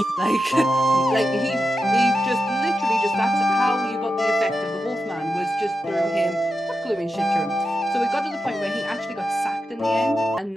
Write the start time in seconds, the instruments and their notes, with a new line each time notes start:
Already playing: dizi D6
0.17 dizi C6
0.51 hammered dulcimer C3, dizi C6
1.18 dizi D5
1.50 dizi E5
1.78 dizi A5
1.82 hammered dulcimer G3, dizi G5
2.15 dizi A5
2.48 dizi G5
2.80 dizi A5
3.13 hammered dulcimer G3, dizi G5
3.33 hammered dulcimer D4
3.49 hammered dulcimer G4
3.67 hammered dulcimer A4
3.84 hammered dulcimer D5
4.17 dizi E5
4.49 hammered dulcimer D3, dizi D5
4.85 dizi E5
5.18 dizi G5
5.84 hammered dulcimer E3, dizi E5
6.51 dizi D5
7.14 hammered dulcimer G3
7.18 dizi G5
7.48 dizi G5
7.65 dizi A5
7.82 dizi G5
8.31 dizi E5
8.44 hammered dulcimer D3, dizi D5
8.99 dizi E5
9.16 dizi G5
9.79 hammered dulcimer A2, dizi A5
10.16 dizi A5
10.34 dizi C6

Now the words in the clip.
like, like he he just literally just that's how you got the effect of the Wolfman was just through him hot gluing shit to him. So it got to the point where he actually got sacked in the end, and